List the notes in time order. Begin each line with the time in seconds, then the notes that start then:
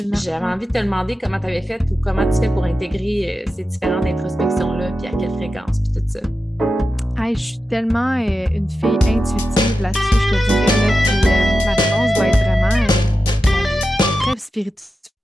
0.14 E1
0.70 B1
1.25 G#1
1.80 E1
2.17 A3 C#4 D#4 F#4
2.35 B1
2.91 B1
3.46 F#2
3.83 E2 A3 C#4 D#4 F#4
4.02 D#2
4.39 G#3 B3 D4 F#4
4.57 E1
5.12 B1 G#3 B3 D4 F#4
5.68 G#1
6.24 A1
6.60 A3 C#4 D#4 G#4
6.79 B1
7.35 B1
7.90 F#2
8.28 E2
8.46 D#2
8.83 E2 G#3 B3 D4 F#4
9.01 E1, kick, closed hi-hat
9.38 closed hi-hat
9.56 G#1, snare, closed hi-hat
9.94 G4, closed hi-hat
10.12 G#1, kick, closed hi-hat
10.33 B4
10.49 G#3 B3 D4 F#4, closed hi-hat
10.67 G#1 D5, snare, closed hi-hat
10.88 E5
11.05 G5, snare, closed hi-hat
11.23 E1 G#3 B3 D4 F#4 E5, kick, closed hi-hat
11.60 closed hi-hat
11.78 G#1, snare, closed hi-hat
12.15 G#3 B3 D4 G#4, closed hi-hat
12.33 G#1, kick, closed hi-hat
12.71 closed hi-hat
12.89 G#1, snare, closed hi-hat
13.26 snare, closed hi-hat
13.44 E1 G4, kick, closed hi-hat
13.65 D5
13.81 G5, closed hi-hat
13.99 G#1 D6, snare, closed hi-hat
14.21 D6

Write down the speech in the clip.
j'avais envie de te demander comment tu avais fait ou comment tu fais pour intégrer euh, ces différentes introspections-là, puis à quelle fréquence, puis tout ça. Je suis tellement euh, une fille intuitive là-dessus, je te dirais, là, puis ma réponse va être vraiment, mon Dieu, très spirituelle.